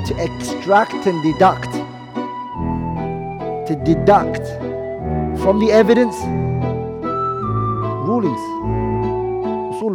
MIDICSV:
0, 0, Header, 1, 8, 480
1, 0, Start_track
1, 0, Key_signature, 1, "minor"
1, 0, Tempo, 418994
1, 65, Time_signature, 3, 2, 24, 8
1, 2470, Tempo, 409556
1, 5350, Tempo, 400534
1, 11591, End_track
2, 0, Start_track
2, 0, Title_t, "Flute"
2, 0, Program_c, 0, 73
2, 2454, Note_on_c, 0, 83, 52
2, 2925, Note_on_c, 0, 81, 59
2, 2943, Note_off_c, 0, 83, 0
2, 3414, Note_on_c, 0, 79, 57
2, 3432, Note_off_c, 0, 81, 0
2, 3920, Note_on_c, 0, 78, 57
2, 3938, Note_off_c, 0, 79, 0
2, 4371, Note_off_c, 0, 78, 0
2, 4378, Note_on_c, 0, 76, 55
2, 5090, Note_on_c, 0, 74, 50
2, 5107, Note_off_c, 0, 76, 0
2, 5342, Note_on_c, 0, 76, 57
2, 5359, Note_off_c, 0, 74, 0
2, 5819, Note_on_c, 0, 78, 51
2, 5837, Note_off_c, 0, 76, 0
2, 6278, Note_off_c, 0, 78, 0
2, 6285, Note_on_c, 0, 83, 60
2, 6791, Note_on_c, 0, 81, 65
2, 6809, Note_off_c, 0, 83, 0
2, 7264, Note_on_c, 0, 79, 56
2, 7282, Note_off_c, 0, 81, 0
2, 7997, Note_off_c, 0, 79, 0
2, 8255, Note_on_c, 0, 88, 68
2, 8725, Note_on_c, 0, 86, 60
2, 8743, Note_off_c, 0, 88, 0
2, 9200, Note_on_c, 0, 84, 56
2, 9218, Note_off_c, 0, 86, 0
2, 9680, Note_off_c, 0, 84, 0
2, 9687, Note_on_c, 0, 83, 58
2, 10144, Note_off_c, 0, 83, 0
2, 10151, Note_on_c, 0, 81, 56
2, 10875, Note_on_c, 0, 79, 59
2, 10893, Note_off_c, 0, 81, 0
2, 11123, Note_on_c, 0, 81, 68
2, 11141, Note_off_c, 0, 79, 0
2, 11591, Note_off_c, 0, 81, 0
2, 11591, End_track
3, 0, Start_track
3, 0, Title_t, "Violin section"
3, 0, Program_c, 1, 48
3, 67, Note_on_c, 1, 83, 57
3, 2712, Note_off_c, 1, 83, 0
3, 3430, Note_on_c, 1, 71, 36
3, 3524, Note_off_c, 1, 71, 0
3, 3919, Note_on_c, 1, 71, 40
3, 4013, Note_off_c, 1, 71, 0
3, 4852, Note_on_c, 1, 71, 41
3, 4946, Note_off_c, 1, 71, 0
3, 5349, Note_on_c, 1, 71, 39
3, 5445, Note_off_c, 1, 71, 0
3, 6296, Note_on_c, 1, 71, 38
3, 6392, Note_off_c, 1, 71, 0
3, 6800, Note_on_c, 1, 71, 36
3, 6896, Note_off_c, 1, 71, 0
3, 7753, Note_on_c, 1, 76, 40
3, 7849, Note_off_c, 1, 76, 0
3, 8275, Note_on_c, 1, 76, 42
3, 8371, Note_off_c, 1, 76, 0
3, 9207, Note_on_c, 1, 76, 41
3, 9303, Note_off_c, 1, 76, 0
3, 9703, Note_on_c, 1, 76, 38
3, 9799, Note_off_c, 1, 76, 0
3, 10644, Note_on_c, 1, 76, 42
3, 10739, Note_off_c, 1, 76, 0
3, 11125, Note_on_c, 1, 76, 45
3, 11221, Note_off_c, 1, 76, 0
3, 11591, End_track
4, 0, Start_track
4, 0, Title_t, "French horn section"
4, 0, Program_c, 2, 60
4, 2949, Note_on_c, 2, 64, 42
4, 3393, Note_off_c, 2, 64, 0
4, 3434, Note_on_c, 2, 67, 44
4, 3920, Note_on_c, 2, 69, 50
4, 3924, Note_off_c, 2, 67, 0
4, 4370, Note_off_c, 2, 69, 0
4, 4379, Note_on_c, 2, 67, 46
4, 4854, Note_off_c, 2, 67, 0
4, 4854, Note_on_c, 2, 69, 45
4, 5345, Note_on_c, 2, 67, 47
4, 5350, Note_off_c, 2, 69, 0
4, 5821, Note_on_c, 2, 66, 46
4, 5823, Note_off_c, 2, 67, 0
4, 6778, Note_off_c, 2, 66, 0
4, 6800, Note_on_c, 2, 66, 53
4, 7259, Note_on_c, 2, 67, 46
4, 7261, Note_off_c, 2, 66, 0
4, 7744, Note_off_c, 2, 67, 0
4, 7751, Note_on_c, 2, 69, 48
4, 8241, Note_off_c, 2, 69, 0
4, 8253, Note_on_c, 2, 67, 47
4, 8723, Note_on_c, 2, 66, 48
4, 8726, Note_off_c, 2, 67, 0
4, 9678, Note_on_c, 2, 64, 46
4, 9694, Note_off_c, 2, 66, 0
4, 10143, Note_off_c, 2, 64, 0
4, 10167, Note_on_c, 2, 66, 60
4, 11591, Note_off_c, 2, 66, 0
4, 11591, End_track
5, 0, Start_track
5, 0, Title_t, "Violin section"
5, 0, Program_c, 3, 48
5, 555, Note_on_c, 3, 78, 32
5, 556, Note_on_c, 3, 66, 36
5, 647, Note_off_c, 3, 78, 0
5, 648, Note_off_c, 3, 66, 0
5, 1063, Note_on_c, 3, 66, 33
5, 1063, Note_on_c, 3, 78, 35
5, 1154, Note_off_c, 3, 78, 0
5, 1155, Note_off_c, 3, 66, 0
5, 1982, Note_on_c, 3, 66, 33
5, 1986, Note_on_c, 3, 78, 33
5, 2074, Note_off_c, 3, 66, 0
5, 2077, Note_off_c, 3, 78, 0
5, 2471, Note_on_c, 3, 78, 35
5, 2472, Note_on_c, 3, 66, 36
5, 2565, Note_off_c, 3, 78, 0
5, 2566, Note_off_c, 3, 66, 0
5, 3429, Note_on_c, 3, 64, 39
5, 3523, Note_off_c, 3, 64, 0
5, 3933, Note_on_c, 3, 64, 44
5, 4027, Note_off_c, 3, 64, 0
5, 4865, Note_on_c, 3, 64, 42
5, 4959, Note_off_c, 3, 64, 0
5, 5346, Note_on_c, 3, 64, 39
5, 5442, Note_off_c, 3, 64, 0
5, 6316, Note_on_c, 3, 66, 46
5, 6412, Note_off_c, 3, 66, 0
5, 6800, Note_on_c, 3, 66, 41
5, 6896, Note_off_c, 3, 66, 0
5, 7757, Note_on_c, 3, 64, 44
5, 7853, Note_off_c, 3, 64, 0
5, 8252, Note_on_c, 3, 64, 39
5, 8347, Note_off_c, 3, 64, 0
5, 9204, Note_on_c, 3, 64, 46
5, 9300, Note_off_c, 3, 64, 0
5, 9704, Note_on_c, 3, 64, 43
5, 9800, Note_off_c, 3, 64, 0
5, 10638, Note_on_c, 3, 64, 42
5, 10734, Note_off_c, 3, 64, 0
5, 11142, Note_on_c, 3, 64, 47
5, 11238, Note_off_c, 3, 64, 0
5, 11591, End_track
6, 0, Start_track
6, 0, Title_t, "Viola section"
6, 0, Program_c, 4, 48
6, 552, Note_on_c, 4, 62, 31
6, 558, Note_on_c, 4, 59, 32
6, 643, Note_off_c, 4, 62, 0
6, 650, Note_off_c, 4, 59, 0
6, 1058, Note_on_c, 4, 59, 33
6, 1060, Note_on_c, 4, 62, 33
6, 1149, Note_off_c, 4, 59, 0
6, 1151, Note_off_c, 4, 62, 0
6, 1981, Note_on_c, 4, 62, 31
6, 1983, Note_on_c, 4, 59, 34
6, 2073, Note_off_c, 4, 62, 0
6, 2075, Note_off_c, 4, 59, 0
6, 2469, Note_on_c, 4, 59, 33
6, 2475, Note_on_c, 4, 62, 35
6, 2563, Note_off_c, 4, 59, 0
6, 2569, Note_off_c, 4, 62, 0
6, 3428, Note_on_c, 4, 59, 40
6, 3522, Note_off_c, 4, 59, 0
6, 3931, Note_on_c, 4, 59, 41
6, 4025, Note_off_c, 4, 59, 0
6, 4858, Note_on_c, 4, 59, 40
6, 4952, Note_off_c, 4, 59, 0
6, 5358, Note_on_c, 4, 59, 41
6, 5454, Note_off_c, 4, 59, 0
6, 6302, Note_on_c, 4, 59, 40
6, 6397, Note_off_c, 4, 59, 0
6, 6802, Note_on_c, 4, 59, 39
6, 6898, Note_off_c, 4, 59, 0
6, 7757, Note_on_c, 4, 59, 40
6, 7853, Note_off_c, 4, 59, 0
6, 8254, Note_on_c, 4, 59, 41
6, 8350, Note_off_c, 4, 59, 0
6, 9201, Note_on_c, 4, 57, 41
6, 9296, Note_off_c, 4, 57, 0
6, 9687, Note_on_c, 4, 57, 41
6, 9783, Note_off_c, 4, 57, 0
6, 10639, Note_on_c, 4, 57, 42
6, 10734, Note_off_c, 4, 57, 0
6, 11139, Note_on_c, 4, 57, 46
6, 11234, Note_off_c, 4, 57, 0
6, 11591, End_track
7, 0, Start_track
7, 0, Title_t, "Cello section"
7, 0, Program_c, 5, 48
7, 65, Note_on_c, 5, 47, 41
7, 461, Note_off_c, 5, 47, 0
7, 1501, Note_on_c, 5, 47, 40
7, 1891, Note_off_c, 5, 47, 0
7, 2941, Note_on_c, 5, 40, 52
7, 3339, Note_off_c, 5, 40, 0
7, 4385, Note_on_c, 5, 40, 52
7, 4774, Note_off_c, 5, 40, 0
7, 5826, Note_on_c, 5, 39, 55
7, 6215, Note_off_c, 5, 39, 0
7, 7261, Note_on_c, 5, 40, 54
7, 7661, Note_off_c, 5, 40, 0
7, 8717, Note_on_c, 5, 45, 50
7, 9111, Note_off_c, 5, 45, 0
7, 10154, Note_on_c, 5, 45, 59
7, 10548, Note_off_c, 5, 45, 0
7, 11591, End_track
8, 0, Start_track
8, 0, Title_t, "Double bass section"
8, 0, Program_c, 6, 48
8, 78, Note_on_c, 6, 35, 41
8, 447, Note_off_c, 6, 35, 0
8, 1513, Note_on_c, 6, 35, 43
8, 1878, Note_off_c, 6, 35, 0
8, 2946, Note_on_c, 6, 28, 45
8, 3342, Note_off_c, 6, 28, 0
8, 4386, Note_on_c, 6, 28, 50
8, 4774, Note_off_c, 6, 28, 0
8, 5828, Note_on_c, 6, 39, 48
8, 6216, Note_off_c, 6, 39, 0
8, 7273, Note_on_c, 6, 28, 50
8, 7667, Note_off_c, 6, 28, 0
8, 8732, Note_on_c, 6, 33, 51
8, 9118, Note_off_c, 6, 33, 0
8, 10160, Note_on_c, 6, 33, 56
8, 10551, Note_off_c, 6, 33, 0
8, 11591, End_track
0, 0, End_of_file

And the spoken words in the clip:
to extract and deduct, to deduct from the evidence rulings. Usul